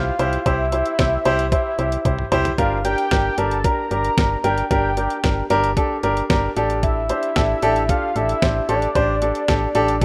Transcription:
Already playing: fm bass C2, grand piano E4 G4 C5, analog synth lead F5
0.19 fm bass C2, grand piano E4 G4 C5, closed hi-hat
0.33 closed hi-hat
0.46 fm bass C2, grand piano E4 G4 C5, analog synth lead E5, kick, closed hi-hat
0.72 grand piano E4 G4 C5, closed hi-hat
0.86 closed hi-hat
0.99 fm bass C2, grand piano E4 G4 C5, kick, snare, closed hi-hat
1.25 fm bass C2, grand piano E4 G4 C5, closed hi-hat
1.39 closed hi-hat
1.52 grand piano E4 G4 C5, analog synth lead E5, kick, closed hi-hat
1.79 fm bass C2, grand piano E4 G4 C5, closed hi-hat
1.92 closed hi-hat
2.05 fm bass C2, grand piano E4 G4 C5, kick, closed hi-hat, high tom
2.19 mid tom
2.32 fm bass C2, grand piano E4 G4 C5, closed hi-hat, mid tom
2.45 closed hi-hat, floor tom
2.58 fm bass G1, grand piano D4 G4 A#4, analog synth lead F5, kick, closed hi-hat
2.85 grand piano D4 G4 A#4, analog synth lead G5, closed hi-hat
2.98 closed hi-hat
3.11 fm bass G1, grand piano D4 G4 A#4, kick, snare, closed hi-hat
3.38 fm bass G1, grand piano D4 G4 A#4, analog synth lead A5, closed hi-hat
3.51 closed hi-hat
3.64 grand piano D4 G4 A#4, analog synth lead A#5, kick, closed hi-hat
3.91 fm bass G1, grand piano D4 G4 A#4, closed hi-hat
4.05 closed hi-hat
4.18 fm bass G1, grand piano D4 G4 A#4, kick, snare, closed hi-hat
4.44 fm bass G1, grand piano D4 G4 A#4, analog synth lead G5, closed hi-hat
4.58 closed hi-hat
4.71 fm bass G1, grand piano D4 G4 A#4, analog synth lead G5, kick, closed hi-hat
4.97 grand piano D4 G4 A#4, closed hi-hat
5.10 closed hi-hat
5.24 fm bass G1, grand piano D4 G4 A#4, kick, snare, closed hi-hat
5.50 fm bass G1, grand piano D4 G4 A#4, closed hi-hat
5.64 closed hi-hat
5.77 grand piano D4 G4 A4, kick, closed hi-hat
6.03 fm bass G1, grand piano D4 G4 A#4, closed hi-hat
6.17 closed hi-hat
6.30 fm bass G1, grand piano D4 G4 A#4 A#5, kick, snare, closed hi-hat
6.57 fm bass A1, grand piano D4 G4 A4 D5, closed hi-hat
6.70 closed hi-hat
6.83 analog synth lead E5, kick, closed hi-hat
7.09 grand piano D4 G4 C5, closed hi-hat
7.23 closed hi-hat
7.36 fm bass A1, grand piano D4 G4 A4, kick, snare, closed hi-hat
7.62 fm bass A1, grand piano D4 G4 A4, closed hi-hat
7.76 closed hi-hat
7.89 grand piano D4 G4 A4, analog synth lead F5, kick, closed hi-hat
8.16 fm bass A1, grand piano D4 G4 A4, analog synth lead E5, closed hi-hat
8.29 closed hi-hat
8.42 fm bass A1, grand piano D4 G4 C5, kick, snare, closed hi-hat
8.69 fm bass A1, grand piano D4 G4 A4, analog synth lead D5, closed hi-hat
8.82 closed hi-hat
8.95 fm bass A1, grand piano D4 G4 C5, kick, closed hi-hat
9.22 grand piano D4 G4 A4, closed hi-hat
9.35 closed hi-hat
9.48 fm bass A1, grand piano D4 G4 A4, kick, snare, closed hi-hat
9.75 fm bass A1, grand piano D4 G4 A4, closed hi-hat
9.88 closed hi-hat
10.02 kick

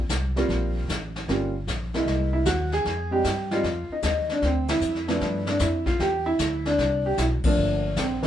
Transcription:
0.09 upright bass C2, kick, snare, hi-hat pedal
0.36 grand piano G3 A#3 C4 F4, snare
0.49 upright bass A#1, brush sweep, kick, snare
0.89 upright bass A1, kick, snare, hi-hat pedal
1.16 snare
1.28 upright bass G1, grand piano G3 A#3 C#4 F4, brush sweep, kick, snare
1.67 upright bass A#1, kick, snare, hi-hat pedal
1.94 grand piano G#3 A#3 D#4 E4, snare
2.06 upright bass C2, brush sweep, kick, snare
2.33 grand piano E4
2.45 upright bass D#2, grand piano F#4, kick, snare, hi-hat pedal
2.72 grand piano G#4, snare
2.85 upright bass F2, brush sweep, kick, snare
3.11 grand piano G3 G#3 C4 D#4 G4
3.24 upright bass G2, kick, snare, hi-hat pedal
3.51 grand piano G3 G#3 C4 D#4 F4, snare
3.63 upright bass F2, brush sweep, kick, snare
3.89 grand piano D#4, muted upright bass stroke
4.02 upright bass D#2, grand piano D#4, kick, snare, hi-hat pedal
4.29 grand piano D4, snare
4.42 upright bass D2, grand piano C4, brush sweep, kick, snare
4.68 grand piano E4, snare, ride
4.80 upright bass F2, hi-hat pedal
4.95 snare
5.08 grand piano F3 A3 B3 D4, snare
5.20 upright bass G2, brush sweep, kick, snare
5.47 grand piano D4, snare
5.59 upright bass F2, grand piano E4, kick, snare, hi-hat pedal
5.86 grand piano F4, kick, snare
5.99 upright bass E2, grand piano G4, brush sweep, kick, snare
6.26 grand piano E4
6.39 upright bass D2, kick, snare, hi-hat pedal
6.65 grand piano D4, snare
6.78 upright bass C2, brush sweep, kick, snare
7.06 grand piano G4
7.17 upright bass B1, grand piano E4, kick, snare, hi-hat pedal
7.44 grand piano F3 A3 A#3 D4, muted upright bass stroke, kick, crash
7.57 upright bass G1, brush sweep
7.96 upright bass A#1, grand piano C4, kick, snare, hi-hat pedal
8.22 grand piano E3 G#3, snare

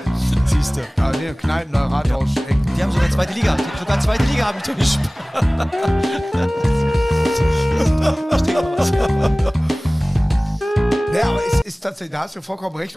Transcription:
0.06 slap bass A#1, snare, closed hi-hat
0.21 slap bass B1, open hi-hat
0.36 slap bass C2, kick, closed hi-hat
0.52 slap bass C#2, kick, closed hi-hat
0.68 closed hi-hat
0.83 closed hi-hat
0.97 slap bass D#2, kick, closed hi-hat
1.13 snare, closed hi-hat
1.29 muted slap bass stroke, closed hi-hat
1.43 slap bass D#2, closed hi-hat
1.59 closed hi-hat
1.74 slap bass A#1, kick, closed hi-hat
1.90 snare, closed hi-hat
2.05 kick, closed hi-hat
2.20 slap bass C#2, closed hi-hat
2.36 snare, closed hi-hat
2.51 slap bass C#2, kick, snare, closed hi-hat
2.66 slap bass B1, open hi-hat
2.81 slap bass C2, closed hi-hat
2.97 slap bass C#2, kick, closed hi-hat
3.12 closed hi-hat
3.27 closed hi-hat
3.42 slap bass D#2, kick, closed hi-hat
3.58 snare, closed hi-hat
3.74 muted slap bass stroke, closed hi-hat
3.88 slap bass C#2, closed hi-hat
4.04 kick, closed hi-hat
4.19 slap bass C#2, kick, snare, crash
4.80 slap bass C#2, kick, snare, crash
5.42 slap bass D#2, kick, closed hi-hat
5.58 closed hi-hat
5.72 alto saxophone G4, closed hi-hat
5.87 slap bass F2, kick, closed hi-hat
6.03 snare, closed hi-hat
6.18 muted slap bass stroke, closed hi-hat
6.32 slap bass F2, alto saxophone A#4, closed hi-hat
6.49 closed hi-hat
6.64 slap bass C#2, kick, closed hi-hat
6.79 snare, closed hi-hat
6.94 kick, closed hi-hat
7.09 slap bass D#2, closed hi-hat
7.25 snare, closed hi-hat
7.40 slap bass D#2, kick, snare, closed hi-hat
7.56 slap bass C#2, open hi-hat
7.71 slap bass D2, closed hi-hat
7.86 slap bass D#2, alto saxophone D#4, kick, closed hi-hat
8.02 closed hi-hat
8.16 alto saxophone D#4, closed hi-hat
8.32 slap bass F2, kick, closed hi-hat
8.47 alto saxophone F4, snare, closed hi-hat
8.63 muted slap bass stroke, closed hi-hat
8.77 slap bass F2, alto saxophone G4, closed hi-hat
8.92 alto saxophone G4, kick, closed hi-hat
9.09 slap bass C#2, closed hi-hat
9.24 kick, snare, closed hi-hat
9.39 kick, closed hi-hat
9.54 slap bass D#2, closed hi-hat
9.69 snare, closed hi-hat
9.84 slap bass D#2, snare, closed hi-hat
10.00 slap bass F#1, open hi-hat
10.15 slap bass G1, kick, closed hi-hat
10.30 slap bass G#1, kick, closed hi-hat
10.46 closed hi-hat
10.61 alto saxophone G#4, closed hi-hat
10.76 slap bass A#1, kick, closed hi-hat
10.91 snare, closed hi-hat
11.07 muted slap bass stroke, closed hi-hat
11.22 slap bass A#1, alto saxophone A#4, closed hi-hat
11.38 closed hi-hat
11.53 slap bass F#1, kick, closed hi-hat

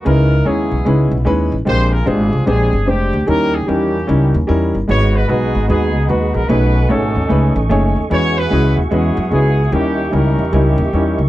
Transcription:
0.05 upright bass C#2, upright piano C#3 G#3 C#4 D#4 E4 B4, horn section D#4 E4 A#4
0.45 upright piano G#3 C#4 D#4 E4 C#5, horn section B3 E4 G#4
0.71 upright bass B1
0.85 upright bass C#2, upright piano G#3 C#4 D#4 E4 B4
1.11 upright bass B1
1.25 upright bass D#2, upright piano G#3 C#4 D#4 E4 B4
1.52 upright bass A1
1.65 upright bass A#1, upright piano A#2 G#3 C4 D4 G4 A#4, horn section F4 G#4 C5
1.92 horn section A#4
2.06 upright bass G#1, upright piano G#3 C4 D4 G4 C5, horn section C4 D4 G#4
2.33 upright bass C2
2.46 upright bass A#1, upright piano G#3 C4 D4 G4 C5, horn section C4 D4 G#4
2.73 upright bass G1
2.86 upright bass F1, upright piano G#3 C4 D4 G4 C5, horn section C4 D4 G4
3.13 upright bass D2
3.26 upright bass D#2, upright piano D#3 G3 C#4 D#4 E4 A#4, horn section C#4 G4 A#4
3.52 horn section G#4
3.67 upright bass E2, upright piano G3 C#4 D#4 E4 A#4, horn section A#3 C#4 G4
4.07 upright bass C#2, upright piano G3 C#4 D#4 E4 A#4
4.34 upright bass D#2
4.47 upright bass E2, upright piano G3 C#4 D#4 E4 A#4
4.75 upright bass G1
4.88 upright bass G#1, upright piano G#2 G#3 B3 D#4 F#4 B4, horn section F#4 C#5, tonewheel organ G#4 D#5 F#5 B5
5.14 horn section B4
5.28 upright bass B1, upright piano G#3 B3 D#4 F#4 B4, horn section B3 D#4 G#4
5.55 upright bass G#1
5.68 upright bass D#2, upright piano G#3 B3 D#4 F#4 B4, horn section B3 D#4 G#4
5.94 upright bass C#2
6.09 upright bass D#2, upright piano G#3 B3 D#4 F#4 B4, horn section F#4
6.34 upright bass A#1, horn section A#4
6.48 upright bass B1, upright piano B2 A3 C#4 D#4 G#4 B4, horn section D#4 F#4 B4, tonewheel organ A4 D#5 G#5 C#6
6.89 upright bass G#1, upright piano A3 C#4 D#4 G#4 C#5, horn section C#4 D#4 A4
7.16 upright bass D#2
7.29 upright bass C#2, upright piano A3 C#4 D#4 G#4 B4
7.56 upright bass A1
7.69 upright bass F#1, upright piano A3 C#4 D#4 G#4 C#5
7.96 upright bass D#2
8.10 upright bass E2, upright piano E3 G#3 C#4 E4 F#4 B4, horn section F#4 G#4 C#5, tonewheel organ G#4 E5 F#5 C#6
8.37 horn section F#4 G#4 B4
8.50 upright bass C#2, upright piano G#3 C#4 E4 F#4 G#4
8.77 upright bass D#2
8.91 upright bass E2, upright piano G#3 C#4 E4 F#4 B4, horn section B3 C#4 G#4
9.17 upright bass F#2
9.31 upright bass C#2, upright piano G#3 C#4 E4 F#4 B4, horn section B3 C#4 G#4
9.71 upright bass D#2, upright piano D#3 G3 C#4 D#4 E4 A#4, horn section A#3 C#4 G4, tonewheel organ G4 D#5 C#6
10.11 upright bass C#2, upright piano G3 C#4 D#4 E4 A#4, horn section C#4 G4 A#4
10.38 upright bass E2
10.52 upright bass C#2, upright piano G3 C#4 D#4 E4 A#4, horn section A#3 C#4 G4
10.78 upright bass D#2
10.93 upright bass E2, upright piano G3 C#4 D#4 E4 A#4
11.19 upright bass C#2

